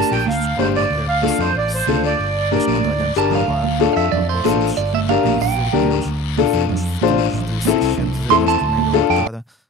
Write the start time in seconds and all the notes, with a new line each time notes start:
Already playing: D4 G4 A#4 A5
0.12 A#1 G5, short guiro
0.27 D2 F5, high conga, long guiro
0.58 G1 D4 G4 C5, high conga, short guiro
0.75 D5, short guiro
0.90 D2, long guiro
1.08 F5
1.23 D4 F4 A4, high conga, short guiro
1.38 F2 C5, short guiro
1.54 A1 D5, long guiro
1.74 C5
1.87 D2 D4 F4 A4, high conga, short guiro
2.04 D5, short guiro
2.19 G1, long guiro
2.51 D4 G4 A#4, high conga, short guiro
2.67 A#1, high conga, short guiro
2.83 D2, high conga, long guiro
3.00 low conga
3.16 G1 D4 G4 A#4 A5, short guiro
3.31 F5, low conga, short guiro
3.47 D2, high conga, long guiro
3.63 high conga
3.80 D4 F4 A4, high conga, short guiro
3.93 F2 E5 F5, short guiro
4.12 F2 D5, high conga, low conga, long guiro
4.29 C5
4.44 A1 D4 F4 A4, high conga, short guiro
4.61 short guiro
4.77 G1 D5, high conga, long guiro
4.93 E5, high conga
5.09 D4 G4 A#4 F5, high conga, short guiro
5.25 A#1, high conga, short guiro
5.41 A#1 G5, high conga, low conga, long guiro
5.73 D2 D4 G4 A#4, high conga, low conga, short guiro
5.91 short guiro
6.05 D2, high conga, long guiro
6.38 D4 F4 A4, high conga, short guiro
6.53 F2, short guiro
6.69 F2, high conga, low conga, long guiro
7.01 A1 D4 F4 C5, high conga, short guiro
7.18 short guiro
7.33 A1, high conga, low conga, long guiro
7.65 C4 E4 A4, high conga, short guiro
7.81 C2, short guiro
7.97 C2, high conga, low conga, long guiro
8.29 E2 C4 E4 A4 C6, high conga, short guiro
8.46 A5, short guiro
8.61 D2, high conga, long guiro
8.78 high conga
8.93 D4 F4 A4, high conga, short guiro
9.09 F2 G5, short guiro